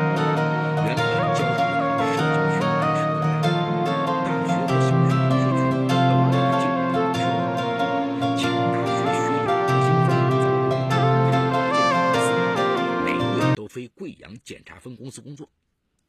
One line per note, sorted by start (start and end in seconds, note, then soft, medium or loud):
0.00 0.75 D#3 medium
0.00 0.82 F#3 medium
0.00 0.16 A#3 medium
0.00 3.40 A#3 medium
0.00 1.57 C#4 medium
0.00 0.15 D#4 medium
0.00 0.97 F#4 medium
0.00 0.16 A#4 medium
0.00 0.17 A#4 medium
0.00 0.16 D#5 medium
0.00 0.96 D#5 medium
0.00 0.16 F#5 medium
0.16 1.37 A#3 medium
0.16 0.36 D#4 medium
0.16 0.35 A4 medium
0.16 0.36 A#4 medium
0.16 0.36 D#5 medium
0.16 0.35 F#5 medium
0.36 2.80 D#4 medium
0.36 0.78 D#4 medium
0.36 0.79 A#4 medium
0.36 0.78 A#4 medium
0.36 0.77 D#5 medium
0.36 0.76 F#5 medium
0.57 1.23 F#4 medium
0.77 1.02 D#3 medium
0.77 0.96 A#4 soft
0.77 0.97 D#5 medium
0.77 0.97 F#5 medium
0.96 1.98 A#2 loud
0.96 1.36 F4 medium
0.96 2.19 F4 medium
0.96 1.38 A#4 medium
0.96 1.21 A#4 loud
0.96 1.37 C#5 medium
0.96 2.19 C#5 medium
0.96 1.38 F5 loud
1.17 2.24 F3 medium
1.17 1.24 C#5 medium
1.23 1.29 D#5 medium
1.28 1.41 C#5 medium
1.38 2.59 A#3 medium
1.38 1.58 F4 medium
1.38 1.57 A#4 medium
1.38 1.57 C#5 medium
1.38 1.58 F5 medium
1.38 1.57 F5 medium
1.57 3.92 C#4 medium
1.57 2.00 F4 medium
1.57 1.98 A#4 medium
1.57 1.98 C#5 medium
1.57 1.97 F5 medium
1.57 1.82 F5 loud
1.79 2.46 F4 medium
1.79 2.02 C#5 medium
1.98 2.24 A#2 medium
1.98 2.22 A4 medium
1.98 2.16 A#4 soft
1.98 2.18 C#5 soft
1.98 2.18 F5 medium
2.17 3.22 D#3 medium
2.17 2.60 D#4 medium
2.17 3.42 F#4 medium
2.17 2.60 A#4 medium
2.17 2.63 A#4 loud
2.17 3.42 D#5 medium
2.17 2.60 D#5 medium
2.17 2.61 F#5 medium
2.40 3.28 F#3 medium
2.60 3.72 A#3 medium
2.60 2.81 D#4 medium
2.60 2.81 A#4 medium
2.60 2.84 C#5 medium
2.60 2.81 D#5 medium
2.60 2.81 F#5 medium
2.81 4.96 D#4 medium
2.81 3.24 D#4 medium
2.81 3.23 A#4 soft
2.81 3.23 D#5 soft
2.81 3.30 D#5 medium
2.81 3.21 F#5 medium
3.03 3.50 F#4 medium
3.22 3.49 D#3 medium
3.22 3.43 A#4 soft
3.22 3.43 D#5 medium
3.22 3.43 F#5 medium
3.42 4.47 F3 medium
3.42 4.66 A3 medium
3.42 3.84 F4 medium
3.42 4.66 F4 medium
3.42 3.65 F4 medium
3.42 3.85 A4 medium
3.42 5.87 C5 medium
3.42 3.86 C5 medium
3.42 3.86 F5 medium
3.66 6.11 A3 medium
3.66 3.88 F4 medium
3.85 5.29 C4 medium
3.85 4.06 F4 medium
3.85 4.06 A4 medium
3.85 4.06 C5 medium
3.85 4.06 C#5 medium
3.85 4.05 F5 medium
4.06 4.96 F4 medium
4.06 4.49 F4 medium
4.06 4.48 A4 medium
4.06 4.27 C5 medium
4.06 4.49 C5 medium
4.06 4.47 F5 medium
4.29 4.47 A#4 medium
4.49 4.73 F3 medium
4.49 4.68 A4 soft
4.49 4.67 C5 soft
4.49 4.68 F5 medium
4.67 5.69 C3 medium
4.67 5.89 G3 medium
4.67 5.89 E4 medium
4.67 5.08 E4 medium
4.67 5.09 G4 medium
4.67 4.89 G4 medium
4.67 5.10 C5 medium
4.67 5.10 E5 medium
4.90 5.75 E3 medium
4.90 5.12 G4 medium
5.09 5.95 G3 medium
5.09 5.29 E4 medium
5.09 5.30 G4 medium
5.09 5.29 C5 medium
5.09 5.30 E5 medium
5.09 5.29 E5 medium
5.29 6.31 C4 medium
5.29 5.72 E4 medium
5.29 5.71 G4 medium
5.29 5.70 C5 medium
5.29 5.53 D5 medium
5.29 5.70 E5 medium
5.51 5.97 E4 medium
5.51 5.71 C5 medium
5.70 5.95 C3 medium
5.70 5.89 G4 soft
5.70 5.88 C5 medium
5.70 5.90 E5 medium
5.89 6.93 F3 medium
5.89 7.15 A3 medium
5.89 6.32 F4 loud
5.89 7.13 F4 medium
5.89 6.11 F4 medium
5.89 6.32 A4 loud
5.89 7.15 A4 medium
5.89 6.31 C5 loud
5.89 6.33 F5 medium
6.11 7.21 A3 medium
6.11 6.33 F4 medium
6.31 7.85 C4 medium
6.31 6.52 F4 medium
6.31 6.52 A4 medium
6.31 6.52 C5 medium
6.31 6.78 C#5 loud
6.31 6.51 F5 medium
6.52 8.00 F4 medium
6.52 7.13 F4 medium
6.52 6.94 A4 soft
6.52 6.93 C5 medium
6.52 6.93 F5 medium
6.75 6.95 C5 medium
6.75 8.41 F5 medium
6.94 7.20 F3 medium
6.94 7.14 A4 medium
6.94 7.14 C5 soft
6.94 7.14 F5 medium
7.14 8.21 A#2 medium
7.14 8.41 A#3 medium
7.14 7.57 F4 medium
7.14 8.41 F4 medium
7.14 7.58 A#4 medium
7.14 7.26 A#4 medium
7.14 8.41 C#5 medium
7.14 7.57 C#5 medium
7.14 7.58 F5 medium
7.24 7.32 C5 medium
7.30 7.41 A#4 medium
7.36 8.48 F3 medium
7.36 7.49 C5 medium
7.48 7.57 A#4 medium
7.55 8.85 A#3 medium
7.55 7.78 F4 medium
7.55 7.78 A#4 medium
7.55 7.65 C5 medium
7.55 7.79 C#5 medium
7.55 7.78 F5 medium
7.63 8.01 A#4 medium
7.79 9.12 C#4 medium
7.79 8.23 F4 soft
7.79 8.22 A#4 medium
7.79 8.22 C#5 medium
7.79 8.20 F5 medium
8.00 9.27 F4 medium
8.21 8.41 A#2 medium
8.21 8.42 A#4 soft
8.21 8.43 C#5 medium
8.21 8.42 F5 medium
8.41 9.46 A#2 medium
8.41 9.67 A#3 medium
8.41 8.85 D4 medium
8.41 8.86 F4 medium
8.41 9.67 F4 medium
8.41 8.86 A#4 medium
8.41 9.67 D5 medium
8.41 8.86 D5 medium
8.41 8.86 F5 medium
8.65 9.73 F3 medium
8.84 11.18 A#3 medium
8.84 9.06 D4 medium
8.84 9.06 G4 medium
8.84 9.07 A#4 medium
8.84 9.05 D5 medium
8.84 9.05 F5 medium
9.05 11.86 D4 medium
9.05 9.49 D4 soft
9.05 9.48 A4 loud
9.05 9.48 D5 medium
9.05 9.47 F5 medium
9.28 9.95 F4 medium
9.46 9.73 A#2 medium
9.46 10.10 G4 loud
9.46 9.68 A#4 soft
9.46 9.69 D5 medium
9.46 9.68 F5 medium
9.67 10.69 C3 medium
9.67 10.91 G3 medium
9.67 10.08 E4 medium
9.67 10.90 E4 medium
9.67 10.09 G4 medium
9.67 13.55 C5 medium
9.67 10.11 C5 medium
9.67 10.10 E5 medium
9.89 10.76 E3 medium
10.09 10.96 G3 medium
10.09 10.29 E4 medium
10.09 10.31 F4 medium
10.09 10.30 G4 medium
10.09 10.30 C5 medium
10.09 10.30 E5 medium
10.29 11.31 C4 medium
10.29 10.72 E4 soft
10.29 10.76 G4 medium
10.29 10.71 G4 medium
10.29 10.72 C5 medium
10.29 10.70 E5 medium
10.50 10.96 E4 medium
10.70 10.96 C3 medium
10.70 10.90 G4 soft
10.70 10.90 C5 medium
10.70 10.91 E5 medium
10.90 11.92 F3 medium
10.90 12.13 A3 medium
10.90 11.32 F4 medium
10.90 12.13 F4 medium
10.90 11.00 A4 loud
10.90 11.32 A4 medium
10.90 11.33 C5 medium
10.90 11.33 F5 loud
10.98 11.05 G4 loud
11.03 11.31 A4 medium
11.12 12.19 A3 medium
11.32 12.77 C4 medium
11.32 11.52 F4 medium
11.32 11.50 A4 medium
11.32 11.53 A4 medium
11.32 11.52 C5 medium
11.32 11.52 F5 medium
11.51 13.55 F4 medium
11.51 11.95 F4 medium
11.51 11.94 A4 medium
11.51 11.73 C5 loud
11.51 11.94 C5 medium
11.51 11.93 F5 medium
11.71 11.93 D5 loud
11.71 13.39 F5 medium
11.92 12.19 F3 medium
11.92 12.14 A4 medium
11.92 12.16 C5 loud
11.92 12.13 C5 medium
11.92 12.14 F5 medium
12.13 13.20 A#2 medium
12.13 13.39 A#3 medium
12.13 13.40 D4 medium
12.13 12.55 F4 loud
12.13 12.56 A#4 medium
12.13 12.57 A#4 loud
12.13 12.57 C5 medium
12.13 12.57 D5 medium
12.36 13.46 F3 medium
12.56 13.55 A#3 medium
12.56 12.77 F4 medium
12.56 12.78 G4 loud
12.56 12.76 A#4 medium
12.56 12.76 C5 medium
12.56 12.76 D5 medium
12.76 13.55 C4 medium
12.76 13.24 F4 medium
12.76 13.20 F4 soft
12.76 13.20 A#4 medium
12.76 13.19 C5 medium
12.76 13.18 D5 medium
12.99 13.55 D4 medium
13.20 13.45 A#2 medium
13.20 13.41 A#4 soft
13.20 13.40 C5 soft
13.20 13.40 D5 medium
13.38 13.55 C3 medium
13.38 13.55 G3 medium
13.38 13.55 D#4 loud
13.38 13.55 D#4 medium
13.38 13.55 G4 medium
13.38 13.55 C5 medium
13.42 13.55 D#5 loud